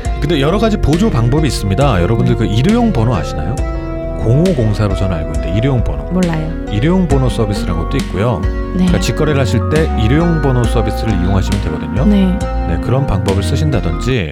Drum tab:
HH |x-x-x-x-|x-x-x-x-|x-x-x-x-|x-x-x-x-|
TB |--------|--------|--x---x-|--x---x-|
SD |--o---o-|--o---o-|--o---o-|--o---o-|
BD |o--oo---|o--ooo--|o--oo---|o--oo---|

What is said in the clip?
근데 여러 가지 보조 방법이 있습니다. 여러분들 음. 그 일회용 번호 아시나요? 0504로 저는 알고 있는데 일회용 번호. 몰라요. 일회용 번호 서비스라는 것도 있고요. 네. 그러니까 직거래를 하실 때 일회용 번호 서비스를 이용하시면 되거든요. 네. 네 그런 방법을 쓰신다든지